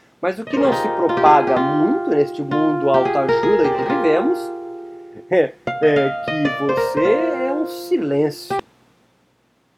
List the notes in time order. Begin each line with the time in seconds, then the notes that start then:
0.47 D5 D#5
0.53 A#4 C5
0.61 G4 G#4
0.68 D#4 F4
1.09 F4
1.17 G4
1.26 G#4
1.47 G4
1.56 F4
2.51 F4
2.94 G4
3.05 G#4
3.29 A#4
3.43 G#4
3.64 G4
3.72 C5 D5
3.78 A#4
3.82 G4 G#4
3.89 F4
5.67 F5
5.83 D#5
5.96 F5
6.28 D#5
6.45 D5
6.69 C5
6.77 A#4
6.97 C5
7.05 F4
8.50 G4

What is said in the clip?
Mas o que não se propaga muito neste mundo autoajuda em que vivemos é, é que você é um silêncio.